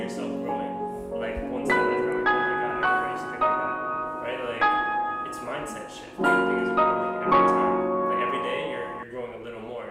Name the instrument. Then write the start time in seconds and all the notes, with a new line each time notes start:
grand piano
Already playing: C#3 A#3 G#4 A#4 C#5 G#5
0.17 C#3
0.48 C#3 G#5
0.80 G#4
1.11 A#3 A#4 C#5
1.42 C#3
1.64 G#1 G#3 B3
1.68 F#4 A#4 B5 F#6 B6
2.26 G#5 D#6 G#6
2.83 F#5 C#6 F#6
3.41 D#5 A#5 D#6
4.61 G#5 D#6 G#6
6.18 D#2 F#3 C#4
6.22 F4 A#4 F5 B5 F6
6.77 D#5 A#5 D#6
7.25 D#2 F#3 C#4
7.29 F4 A#4 C#5 G#5 C#6